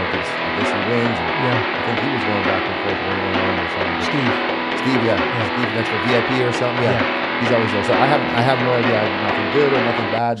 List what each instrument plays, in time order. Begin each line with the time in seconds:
Already playing: distorted electric guitar E2 B2 E3
0.12 fingered electric bass E1, distorted electric guitar E2 B2, kick, ride
0.18 distorted electric guitar E3
0.37 fingered electric bass E1, distorted electric guitar E3, ride
0.43 distorted electric guitar B2
0.58 fingered electric bass E1, distorted electric guitar E2 B2, snare, ride
0.63 distorted electric guitar E3
0.81 fingered electric bass B1, kick, ride
1.05 fingered electric bass E1, kick, ride
1.28 distorted electric guitar E3, kick, ride
1.33 distorted electric guitar B2
1.50 fingered electric bass B1, distorted electric guitar E2 B2, snare, ride
1.55 distorted electric guitar E3
1.74 fingered electric bass E1, distorted electric guitar E3, kick, ride
1.79 distorted electric guitar B2
1.97 fingered electric bass E1, distorted electric guitar E2 B2, kick, ride
2.02 distorted electric guitar E3
2.20 fingered electric bass E1, distorted electric guitar E3, ride
2.24 distorted electric guitar B2
2.42 fingered electric bass E1, distorted electric guitar E2 B2, snare, ride
2.48 distorted electric guitar E3
2.65 fingered electric bass B1, kick, ride
2.88 fingered electric bass E1, kick, ride
3.11 distorted electric guitar E3, kick, ride
3.17 distorted electric guitar B2
3.34 fingered electric bass B1, distorted electric guitar E2, snare, ride
3.38 distorted electric guitar B2 E3
3.58 fingered electric bass E1, distorted electric guitar E3, kick, ride
3.63 distorted electric guitar B2
3.81 fingered electric bass E1, distorted electric guitar E2, kick, ride
3.85 distorted electric guitar B2 E3
4.02 fingered electric bass E1, distorted electric guitar E3, ride
4.10 distorted electric guitar B2
4.26 fingered electric bass E1, distorted electric guitar E2 B2, snare, ride
4.32 distorted electric guitar E3
4.49 fingered electric bass B1, kick, ride
4.71 fingered electric bass E1, kick, ride
4.95 distorted electric guitar E3, kick, ride
5.01 distorted electric guitar B2
5.17 fingered electric bass B1, distorted electric guitar E2 B2, snare, ride
5.23 distorted electric guitar E3
5.40 fingered electric bass E1, distorted electric guitar E3, kick, ride
5.45 distorted electric guitar B2
5.63 fingered electric bass E1, distorted electric guitar E2, kick, ride
5.68 distorted electric guitar B2 E3
5.86 fingered electric bass E1, distorted electric guitar E3, ride
5.92 distorted electric guitar B2
6.08 fingered electric bass E1, distorted electric guitar E2 B2, snare, ride
6.14 distorted electric guitar E3
6.32 fingered electric bass B1, kick, ride
6.54 fingered electric bass E1, kick, ride
6.77 distorted electric guitar E3, kick, ride
6.83 distorted electric guitar B2
6.99 fingered electric bass B1, distorted electric guitar E2, snare, ride
7.04 distorted electric guitar B2 E3
7.22 fingered electric bass E1, distorted electric guitar E3, kick, ride
7.28 distorted electric guitar B2
7.45 fingered electric bass E1, distorted electric guitar E2, kick, ride
7.49 distorted electric guitar B2 E3
7.69 fingered electric bass E1, distorted electric guitar E3, ride
7.75 distorted electric guitar B2
7.92 fingered electric bass E1, distorted electric guitar E2 B2, snare, ride
7.96 distorted electric guitar E3
8.15 fingered electric bass B1, kick, ride
8.37 fingered electric bass E1, kick, ride
8.59 distorted electric guitar E3, kick, ride
8.66 distorted electric guitar B2
8.83 fingered electric bass B1, distorted electric guitar E2 B2, snare, ride
8.89 distorted electric guitar E3
9.06 fingered electric bass E1, distorted electric guitar E3, kick, ride
9.11 distorted electric guitar B2
9.28 fingered electric bass E1, distorted electric guitar E2 B2, kick, ride
9.34 distorted electric guitar E3
9.52 fingered electric bass E1, distorted electric guitar E3, ride
9.56 distorted electric guitar B2
9.74 fingered electric bass E1, distorted electric guitar E2, snare, ride
9.80 distorted electric guitar B2 E3
9.97 fingered electric bass B1, kick, ride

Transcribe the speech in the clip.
I guess, I guess he wins, and Yeah. I think he was going back and forth one one of them or something. But Steve, Steve, yeah, Yeah. Steve's next to VIP or something. Yeah. Yeah. he's always there. So I have I have no idea. I have nothing good or nothing bad.